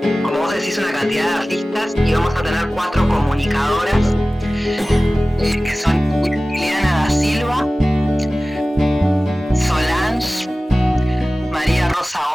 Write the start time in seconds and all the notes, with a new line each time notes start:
0.02 F#2 C#3 F#3 A3 C#4 G#4
0.27 F#3 A3 C#4 G#4
0.51 F#3 A3 C#4 G#4
0.76 F#3 A3 C#4 G#4
1.00 F#2 C#3 F#3 A3 C#4 G#4
1.24 F#3 A3 C#4 G#4
1.49 F#3 A3 C#4 G#4
1.72 F#3 A3 C#4 G#4
1.95 E1 E2 B2 E3 G#3 B3 G#4
2.22 E3 G#3 B3 G#4
2.45 E3 G#3 B3 G#4
2.70 E3 G#3 B3 G#4
2.95 E1 E2 B2 E3 G#3 B3 G#4
3.19 E1 E3 G#3 B3 G#4
3.43 E3 G#3 B3 G#4
3.68 E3 G#3 B3 G#4
3.92 E1 E2 B2 E3 G#3 B3 G#4
4.16 E3 G#3 B3 G#4
4.41 E3 G#3 B3 G#4
4.65 E3 G#3 B3 G#4
4.89 E1 E2 B2 E3 G#3 B3 G#4
5.14 E1 E3 G#3 B3 G#4
5.38 E3 G#3 B3 G#4
5.62 E3 G#3 B3 G#4
5.86 D2 D3 A3 D4 F#4
6.11 A3 D4 F#4
6.35 D3 A3 D4 F#4
6.59 A3 D4 F#4
6.83 D2 D3 A3 D4 F#4
7.07 D2 A3 D4 F#4
7.32 D3 A3 D4 F#4
7.56 A3 D4 F#4
7.80 D2 D3 A3 D4 F#4
8.05 A3 D4 F#4
8.30 D3 A3 D4 F#4
8.55 A3 D4 F#4
8.77 D2 D3 A3 D4 F#4
9.01 F#2 A3 D4 F#4
9.26 D3 A3 D4 F#4
9.50 B1 B3 D#4 F#4
9.74 B2 F#3 B3 D#4 F#4
9.98 B3 D#4 F#4
10.23 F#3 B3 D#4 F#4
10.47 B3 D#4 F#4
10.70 B1 B2 F#3 B3 D#4 F#4
10.94 B1 B3 D#4 F#4
11.20 F#3 B3 D#4 F#4
11.42 B3 D#4 F#4
11.67 B1 B2 F#3 B3 D#4 F#4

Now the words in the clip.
como vos decís, una cantidad de artistas y vamos a tener cuatro comunicadoras eh, que son Liliana da Silva, Solange, María Rosa